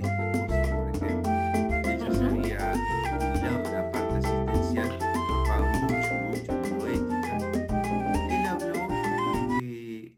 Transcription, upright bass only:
\new Staff \with { instrumentName = "Upright bass" } { \clef bass \time 4/4 \key f \major \tempo 4 = 200 g,4. c,4. f,4~ | f,4. d,4. g,,4~ | g,,4. c,4. f,4~ | f,4. c,4. f,4~ |
f,4. c,4. bes,,4~ | \key bes \major bes,,4. f,4. f,4~ | f,4. bes,,4. ees,4~ | ees,4. bes,,4. a,,4 | }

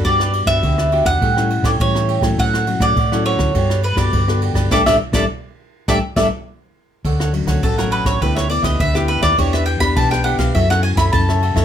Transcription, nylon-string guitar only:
\new Staff \with { instrumentName = "Nylon-string guitar" } { \time 4/4 \key d \major \tempo 4 = 103 << { <b d' fis'>8. <b d' fis'>8. <b d' fis'>8 <g cis' e'>16 <g cis' e'>8. <g cis' e'>8. <fis cis' e'>16~ | <fis cis' e'>8 <fis cis' e'>8 r16 <fis cis' e'>8. <b fis' a'>8 r16 <b fis' a'>8 <b fis' a'>8. | <g a d'>16 <g a d'>16 r16 <g a d'>16 r4 <g a d'>16 r16 <g a d'>16 r4 r16 | r8 <fis a cis'>8. <fis a cis'>8. <b e' a'>8 <b e' a'>8 r16 <b e' a'>8. |
<b d' g'>8. <b d' g'>8. <b d' g'>8 <cis' e' a'>16 <cis' e' a'>8. <cis' e' a'>8 r16 <b ees' a'>16 | } \\ { g4 d4 a,4 e4 | a,4 a,4 g4 d4 | r1 | d4 a,4 d4 d4 |
e4 b,4 fis4 cis4 | } >> }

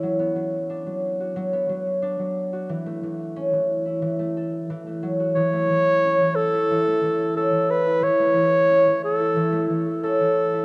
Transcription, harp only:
\new Staff \with { instrumentName = "Harp" } { \time 4/4 \key a \major \tempo 4 = 90 fis16 b16 fis8 d'16 fis8 fis'16 fis16 b16 fis8 d'16 fis8 fis'16 | e16 a16 e8 cis'16 e8 e'16 e16 a16 a'16 r16 e16 a16 fis16 fis'16 | e16 a16 e8 cis'16 e8 e'16 e16 a16 e8 cis'16 e8 e'16 | e16 a16 e8 cis'16 e8 e'16 e16 a16 e8 cis'16 e8 e'16 | }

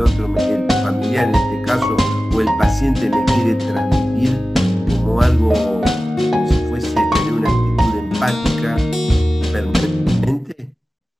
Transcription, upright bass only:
\new Staff \with { instrumentName = "Upright bass" } { \clef bass \time 4/4 \key ees \dorian \tempo 4 = 93 aes,,8 r8 aes,4 aes,,4 aes,8 ees,8 | aes,,8 r8 aes,4 aes,,4 aes,8 bes,,8 | ees,8 r8 ees4 ees,4 ees8 bes,,8 | ees,8 r8 ees4 ees,4 ees8 bes,,8 | }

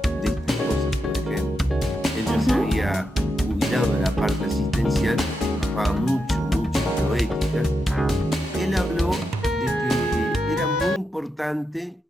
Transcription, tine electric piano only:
\new Staff \with { instrumentName = "Tine electric piano" } { \time 7/8 \key ees \minor \tempo 4 = 134 << { r2. r8 | r2. r8 | r2. r8 | r2 r8 ees''8 aes''8 |
r2. r8 | r2. r8 | r2. r8 | } \\ { <ees aes des' ges' des''>8. r16 <ees aes des' ges' bes'>16 <ees aes des' ges' des''>8. r16 <ees aes des' ges' des''>16 r16 <ees aes des' ges' bes'>8. | r16 <ees aes des' ges' des''>8. r8 <ees aes des' ges' bes'>16 r16 <ees aes des' ges' aes'>4 r8 | <ees aes des' ges' aes'>8. r16 <ees aes des' ges' des''>16 <ees aes des' ges' des''>8. r16 <ees aes des' ges' aes'>16 r16 <ees aes des' ges' bes'>8. | r16 <ees aes des' ges' bes'>8. r8 <ees aes des' ges' aes'>16 r16 <ees aes des' ges' bes'>4 r8 |
<ees aes des' ges' bes'>8. r16 <ees aes des' ges' des''>16 <ees aes des' ges' bes'>8. r16 <ees aes des' ges' bes'>16 r16 <ees aes des' ges' bes'>8. | r16 <ees aes des' ges' aes'>8. r8 <ees aes des' ges' aes'>16 r16 <ees aes des' ges' bes'>4 r8 | r8 <ees aes des' ges' bes'>16 r16 <ees aes des' ges' aes'>16 r16 <ees aes des' ges' aes'>4 r8. <ees aes des' ges' bes'>16 | } >> }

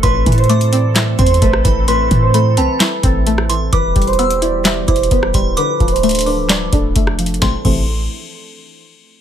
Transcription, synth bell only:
\new Staff \with { instrumentName = "Synth bell" } { \time 4/4 \key a \minor \tempo 4 = 130 c'''4 d'''4. c'''4 b''8 | c'''4 b''8 a''8 r4. c'''8 | d'''4 e'''4. d'''4 c'''8 | d'''4 c'''8 d'''4. r4 |
c'''8 c'''8 r2. | }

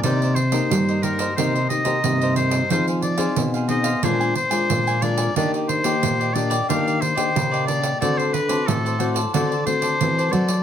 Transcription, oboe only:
\new Staff \with { instrumentName = "Oboe" } { \time 4/4 \key c \minor \tempo 4 = 90 d''8 c''4 bes'8 c''8 ees''4 c''8 | c''8 d''8 r8 ees''8 c''8 c''4 d''8 | d''8 c''4 d''8 f''8 c''4 d''8 | d''16 c''16 b'8 a'8 r8 d''8 c''4 d''8 | }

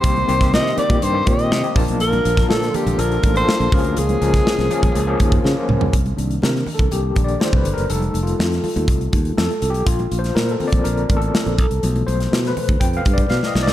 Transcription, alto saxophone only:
\new Staff \with { instrumentName = "Alto saxophone" } { \time 4/4 \key c \dorian \tempo 4 = 122 c''4 ees''8 d''8 c''8 ees''4 r8 | bes'4 a'8 g'8 bes'8. c''8. bes'8 | aes'2.~ aes'8 r8 | r1 |
r1 | r1 | r1 | }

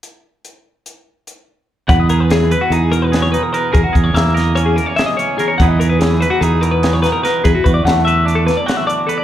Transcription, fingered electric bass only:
\new Staff \with { instrumentName = "Fingered electric bass" } { \clef bass \time 9/8 \key e \lydian \tempo 4. = 97 r1 r8 | e,2 e,2 r8 | e,16 r16 e,8 e,2 r4. | e,2 e,2 r8 |
e,16 r16 e,8 e,2 r4. | }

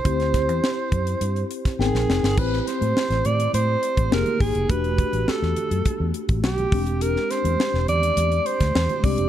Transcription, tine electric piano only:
\new Staff \with { instrumentName = "Tine electric piano" } { \time 4/4 \key e \minor \tempo 4 = 104 <c' e' g' c''>2. <b c' ees' bes' g''>4 | <e' g'>2. <bes ees' g' aes'>4 | <a d' fis' g'>2.~ <a d' fis' g'>8 <gis bis d' g'>8~ | <gis bis d' g'>2.~ <gis bis d' g'>8 <gis bis d' g'>8 | }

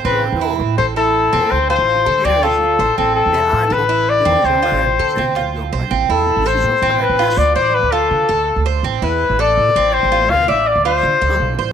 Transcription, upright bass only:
\new Staff \with { instrumentName = "Upright bass" } { \clef bass \time 4/4 \key a \minor \tempo 4 = 164 a,,8. e,8. a,8 a,,4. e,16 r16 | d,8. a,,8. d8 d,4. a,,16 r16 | a,,8. e,8. a,8 a,,4. e,16 r16 | d,8. a,,8. d8 d,4. b,,16 r16 |
a,,8 e,8. a,,8. a,16 r16 a,,8. a,,8. | d,8 a,,8. d,8. d16 r16 d,8. d,8. | a,,8 e,8. a,,8. a,16 r16 a,,8. a,,8. | d,8 a,,8. d,8. d16 r16 d,8 b,,8 a,,8 | }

